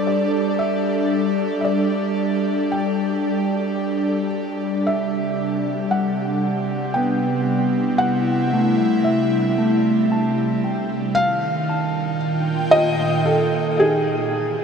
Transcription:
Already playing: G3 D4 A4 C5 D5
0.07 D5
0.59 E5
1.61 D5 E5
2.72 G5
4.83 C3 E5
5.91 G3 F#5
6.94 B3 G5
7.70 E4
7.98 F#5
8.53 A3
9.04 E5
9.58 A3
10.12 A5
10.64 G5
11.15 D#3 F5
11.69 A5
12.04 A#2 G5
12.13 F4
12.71 D#5 G5
13.26 A4
13.79 D#4 G#4 G5
14.34 E3

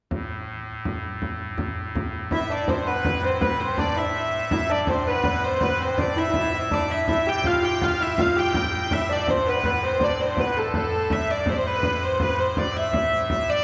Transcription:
0.11 A2, frame drum
0.66 frame drum
0.85 frame drum
1.22 frame drum
1.58 frame drum
1.77 frame drum
1.95 frame drum
2.31 A2 E4 E5, frame drum
2.50 D4 D5
2.68 C4 C5, frame drum
2.86 B3 B4
3.05 frame drum
3.23 C4 C5, frame drum
3.41 B3 B4, frame drum
3.60 C4 C5
3.78 D4 D5, frame drum
3.96 E4 E5
4.51 E4 E5, frame drum
4.70 D4 D5
4.87 C4 C5, frame drum
4.99 C5
5.07 B3 B4
5.24 frame drum
5.43 C5, frame drum
5.61 B3 B4, frame drum
5.80 C4 C5
5.98 D4 D5, frame drum
6.16 E4 E5, frame drum
6.29 E4
6.34 frame drum
6.41 E4
6.53 E4, frame drum
6.71 A2 D4 D5, frame drum
6.90 E4 E5
7.08 E4 E5, frame drum
7.27 G4 G5
7.44 F4 F5, frame drum
7.62 G4 G5, frame drum
7.82 F4 F5, frame drum
8.00 E4 E5
8.18 F4 F5, frame drum
8.36 G4 G5
8.54 frame drum
8.73 frame drum
8.91 E4 E5, frame drum
9.09 D4 D5
9.27 C4 C5, frame drum
9.47 B3 B4
9.64 B3, frame drum
9.82 C4 C5, frame drum
10.00 D4 D5, frame drum
10.20 C4 C5
10.37 B3 B4, frame drum
10.56 A3 A4, frame drum
10.74 frame drum
10.93 frame drum
11.10 A2 E5, frame drum
11.31 D5
11.46 C5, frame drum
11.53 D5
11.57 C5
11.67 B4
11.83 frame drum
12.01 C5, frame drum
12.20 B4, frame drum
12.40 C5
12.57 D5, frame drum
12.76 E5
12.93 frame drum
13.12 frame drum
13.30 E5, frame drum
13.49 D5

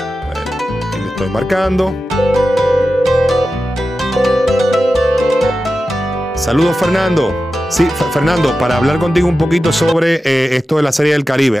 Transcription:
Already playing: E3
0.00 E4 G4 A4 C5
0.22 D2 D3
0.35 A4
0.45 C4 D4 F#4 B4
0.52 A4
0.59 B4
0.68 A1 A3
0.81 B4
0.92 C4 D4 F#4 C5
1.15 G1 G3 G4
1.39 D4 G4 B4
1.63 D2 D3
1.87 D4 G4 B4
2.10 G1 D3 G3 A4
2.34 G3 D4 G4 B4
2.57 F#1 D3 G3 B4
2.81 D4 G4 B4
3.05 E1 E3 G3 C5
3.29 B3 E4 G4 B4 D5
3.52 B1 B2
3.76 G3 E4 G4 B4
3.99 C2 C3 G3 C5
4.12 B3 D5
4.24 B3 C4 D#4 G4 D5
4.47 G2 G3 C4 E5
4.59 D4 F#5
4.71 C4 D#4 G4 E5
4.94 D2 D3 A3 D5
5.18 A3 D4 F#4 C5
5.30 A3 C5
5.41 G#1 F#3 A3 A4
5.64 A3 C4 D4 F#4 E5
5.88 G1 G3 B3 D5
6.12 G4 A4 B4
6.34 D2 D3
6.57 G3 G4 A4 B4
6.62 B4
6.82 A1 A3 C5
7.05 E4 A4 C5
7.29 E2 E3
7.52 E3 E4 G4 A4 C5
7.76 D2 D3 F#3 A4
7.89 G3 B4
7.99 G3 C4 D4 F#4 B4
8.22 A1 A3
8.36 A3 C5
8.47 B3 C4 D4 F#4 D5
8.70 G1 D3 G3 G4
8.93 D4 G4 B4
9.16 D2 D3
9.40 D4 G4 B4
9.63 A1 E3 A3 A4
9.76 G3 B4
9.88 A3 E4 A4 C5

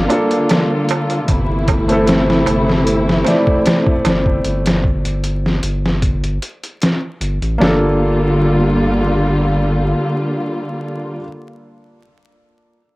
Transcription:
Already playing: D3 G3 A#3 F4
0.08 A#3 D4 F4, closed hi-hat, darbuka tek
0.12 A4
0.31 closed hi-hat, darbuka tek
0.49 snare, closed hi-hat, darbuka tek
0.70 darbuka tek
0.89 closed hi-hat, darbuka tek
1.10 closed hi-hat, darbuka tek
1.28 G1 C3 E3 A3 E4, kick, closed hi-hat, darbuka tek
1.68 kick, closed hi-hat, darbuka tek
1.88 A3 C4 E4, closed hi-hat, darbuka tek
1.92 A4
2.07 snare, closed hi-hat, darbuka tek
2.28 snare, darbuka tek
2.46 G1, closed hi-hat, darbuka tek
2.67 snare, darbuka tek
2.85 closed hi-hat, darbuka tek
3.09 snare
3.24 A3 C4 E4 D5, snare, closed hi-hat, darbuka tek
3.46 kick, darbuka tek
3.66 snare, closed hi-hat, darbuka tek
3.86 kick, darbuka tek
4.05 G1, snare, closed hi-hat, darbuka tek
4.26 kick, darbuka tek
4.44 G1, closed hi-hat
4.66 snare, closed hi-hat
4.84 kick
5.05 closed hi-hat
5.24 closed hi-hat
5.46 snare
5.63 G1, closed hi-hat
5.86 snare
6.02 kick, closed hi-hat
6.24 closed hi-hat
6.42 closed hi-hat
6.63 closed hi-hat
6.82 snare, closed hi-hat
7.21 G1, closed hi-hat
7.42 A1, closed hi-hat
7.58 G1 D3 G3 A#3 D4 F4, snare
7.64 A4

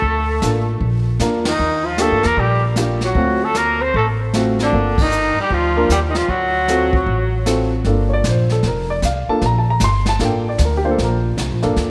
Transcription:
Already playing: A3 A4
0.02 D2, brush sweep, kick
0.42 A1 A#3 D4 F4 A4, snare, hi-hat pedal
0.80 A#1, brush sweep, kick
1.19 E2 A#3 D4 F4 A#4, snare, hi-hat pedal
1.45 D#3 D#4, snare, ride
1.59 D#2, brush sweep
1.84 F3 F4
1.98 A3 A#3 D4 F4 G4, snare, hi-hat pedal
2.02 A4
2.12 G2
2.23 E2 A#3 A#4, snare
2.36 A#1 G3 G4, brush sweep, kick
2.76 A#3 D4 F4 G4, snare, hi-hat pedal
3.01 F#3, snare
3.06 F#4
3.15 D2 A3 C4 F4 F#4, brush sweep, kick
3.43 A3 A4
3.55 A#3 A#4, snare, hi-hat pedal
3.82 C4 C5
3.94 A1 A3 A4, brush sweep, kick
4.33 A3 C4 F4 F#4, snare, hi-hat pedal
4.59 D3, snare
4.64 D4
4.72 G1 A#3 D4 F4 A4, brush sweep, kick
4.98 D#3, kick, ride
5.02 D#4
5.12 hi-hat pedal
5.37 G3, muted upright bass stroke
5.42 G4
5.50 D2 F3 F4, brush sweep, kick
5.77 A#3 D4 F4 A#4
5.89 D#2 G3 G4, snare, hi-hat pedal
6.09 D#3 D#4
6.15 F3 F4, snare
6.28 D2 F#3 F#4, brush sweep, kick
6.68 C4 F4 F#4 A4, snare, hi-hat pedal
6.93 kick
7.06 A1, brush sweep, kick
7.46 C4 F4 F#4 A4, snare, hi-hat pedal
7.84 G1 A#3 D4 F4 A4, brush sweep, kick, snare
8.09 C#5
8.13 D5
8.24 A#1, kick, snare, hi-hat pedal
8.29 C5
8.49 A4, snare
8.63 F1, brush sweep, kick, snare
8.67 A#4
8.90 D5
9.02 C2 F5, kick, snare, hi-hat pedal
9.28 A#3 D4 F4 A4 A5, muted upright bass stroke
9.41 A#1, brush sweep, kick, snare
9.46 A#5
9.58 A5
9.70 A#5
9.80 G1, kick, snare, hi-hat pedal
9.84 C6
10.06 A5, snare
10.19 A1 A#3 D4 F4 A4, brush sweep, kick, snare
10.25 G5
10.49 D5
10.58 D2, kick, snare, hi-hat pedal
10.65 A#4
10.77 G4
10.84 A#3 D4 F4 C5
10.91 A4
10.98 A#1 A4, brush sweep, kick, snare
11.04 A#4
11.37 C2, kick, snare, hi-hat pedal
11.51 A#1
11.62 G1 A#3 D4 F4 A4, snare
11.76 D2, brush sweep, kick, snare

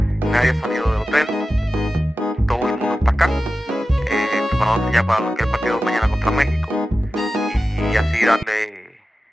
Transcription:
0.00 G#1
0.10 davul high
0.22 G#3 B3 D#4 G#4 A#4, davul high
0.32 davul high
0.42 D#2, davul high
0.65 G#3 B3 D#4 G#4 B4, davul high
0.85 G#1 D#5, davul low
0.97 E5, davul high
1.06 G#3 B3 D#4 D#5, davul high
1.11 G#4 E5
1.18 D#5, davul high
1.27 G#3 B3 E5, davul high
1.31 D#4 G#4 D#5
1.40 E5, davul high
1.48 G#1 D#5, davul low
1.58 E5
1.63 davul high
1.67 D#5
1.73 G#3 B3 D#4 G#4, davul high
1.84 davul high
1.95 D#2, davul high
2.17 G#3 B3 D#4 G#4, davul high
2.28 davul high
2.38 G#1, davul low
2.51 davul high
2.61 G#3 B3 D#4 G#4, davul high
2.72 davul high
2.81 G#3 B3 D#4 G#4, davul high
2.93 davul high
3.01 C#2, davul low
3.14 davul high
3.24 G#3 C#4 E4 G#4 A#4, davul high
3.35 davul high
3.45 G#1, davul high
3.68 G#3 C#4 E4 G#4 B4, davul high
3.80 davul high
3.89 C#2 C#5, davul low
3.98 B4
4.02 davul high
4.07 G#3 C#4 C#5
4.12 E4 G#4, davul high
4.23 davul high
4.32 G#3 C#4 E4 G#4, davul high
4.43 davul high
4.52 B1, davul low
4.66 davul high
4.75 F#3 B3 D#4 F#4, davul high
4.86 davul high
4.97 F#2, davul high
5.07 davul high
5.18 F#3 B3 D#4 F#4, davul high
5.30 davul high
5.41 B1 C#5, davul low
5.51 davul high
5.62 F#3 B3 D#4 F#4 B4, davul high
5.73 davul high
5.82 F#3 B3 D#4 F#4 C#5, davul high
5.92 davul high
6.02 G#1 D#5, davul low
6.14 davul high
6.25 G#3 B3 D#4 G#4, davul high
6.36 davul high
6.47 D#2, davul high
6.70 G#3 B3 D#4 G#4, davul high
6.82 davul high
6.91 G#1, davul low
7.03 davul high
7.14 G#3 B3 D#4 G#4 A#5, davul high
7.24 davul high
7.34 G#3 B3 D#4 G#4 G#5, davul high
7.45 davul high
7.54 G#1 F#5, davul low
7.78 G#3 B3 D#4 G#4 E5, davul high
7.89 davul high
7.99 D#2, davul high
8.20 G#3 B3 D#4 G#4, davul high
8.26 D#5
8.33 davul high

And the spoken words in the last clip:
nadie ha salido del hotel, todo el mundo está acá, eh, preparándose ya para lo que es el partido de mañana contra México y, así darle,